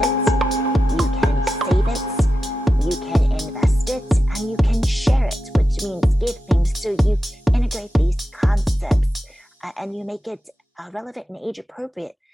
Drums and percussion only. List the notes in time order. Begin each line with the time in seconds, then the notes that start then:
0.03 open hi-hat, percussion blips
0.27 kick, cross-stick
0.41 percussion blips
0.51 open hi-hat
0.75 kick
0.89 open hi-hat
0.99 kick, open hi-hat, percussion blips
1.23 kick, cross-stick, open hi-hat
1.47 open hi-hat, percussion blips
1.61 percussion blips
1.71 kick
1.95 open hi-hat
2.19 kick
2.43 open hi-hat
2.67 kick
2.81 open hi-hat
2.91 open hi-hat
3.15 kick, open hi-hat
3.39 open hi-hat
3.63 kick
3.87 open hi-hat
4.11 kick
4.35 open hi-hat
4.59 kick
4.73 open hi-hat
4.83 kick, open hi-hat
5.07 kick, open hi-hat
5.31 open hi-hat
5.55 kick
5.79 open hi-hat
6.03 kick
6.27 open hi-hat
6.51 kick
6.65 open hi-hat
6.75 open hi-hat
6.99 kick, open hi-hat
7.23 open hi-hat
7.47 kick
7.71 open hi-hat
7.95 kick
8.19 open hi-hat
8.43 kick
8.57 open hi-hat
8.67 kick, open hi-hat
8.91 kick, open hi-hat
9.15 open hi-hat